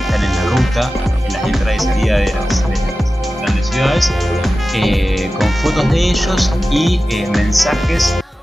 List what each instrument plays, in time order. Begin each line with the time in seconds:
Already playing: analog synth pad C3 F3 C4, muted trumpet F4, string section F4 C5 G5
0.00 wobble bass G1
0.09 kick, shaker
0.23 wobble bass F2, kick, shaker
0.33 open hi-hat, shaker
0.47 shaker
0.57 wobble bass F1, muted trumpet C4, kick, snare, shaker
0.71 muted trumpet C4, shaker
0.82 open hi-hat, shaker
0.95 wobble bass F1, cross-stick, shaker
1.06 kick, shaker
1.20 shaker
1.30 open hi-hat, shaker
1.44 fm bass F1, shaker
1.54 kick, snare, shaker
1.68 shaker
1.79 fm bass G#1, open hi-hat, shaker
1.92 cross-stick, shaker
2.03 fm bass F1, analog synth pad G#3, kick, shaker
2.16 kick, shaker
2.27 wobble bass F1, open hi-hat, shaker
2.41 shaker
2.51 kick, snare, shaker
2.65 fm bass D#1, shaker
2.75 open hi-hat, shaker
2.89 cross-stick, shaker
3.00 kick, shaker
3.14 shaker
3.24 open hi-hat, shaker
3.38 shaker
3.48 kick, snare, shaker
3.62 shaker
3.72 muted trumpet F4, open hi-hat, shaker
3.85 wobble bass G1, cross-stick, shaker
3.96 kick, shaker
4.10 wobble bass F2, kick, shaker
4.20 open hi-hat, shaker
4.35 shaker
4.45 wobble bass F1, kick, snare, shaker
4.58 muted trumpet G#4, shaker
4.69 open hi-hat, shaker
4.82 fm bass F1, cross-stick, shaker
4.93 kick, shaker
5.07 shaker
5.17 open hi-hat, shaker
5.31 shaker
5.41 muted trumpet A#4, kick, snare, shaker
5.56 shaker
5.66 wobble bass F1, open hi-hat, shaker
5.79 fm bass F1, cross-stick, shaker
5.90 fm bass F1, kick, shaker
6.03 kick, shaker
6.14 wobble bass F1, open hi-hat, shaker
6.28 shaker
6.38 kick, snare, shaker
6.52 fm bass D#1, shaker
6.62 open hi-hat, shaker
6.76 cross-stick, shaker
6.87 kick, shaker
7.01 shaker
7.11 open hi-hat, shaker
7.25 shaker
7.35 kick, snare, shaker
7.49 shaker
7.59 muted trumpet F4, open hi-hat, shaker
7.73 wobble bass G1, cross-stick, shaker
7.83 kick, shaker
7.97 wobble bass F2, kick, shaker
8.08 open hi-hat, shaker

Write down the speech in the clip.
están en la ruta, en las entradas y salidas de las, de las- de las grandes ciudades, eh, con fotos de ellos y eh, mensajes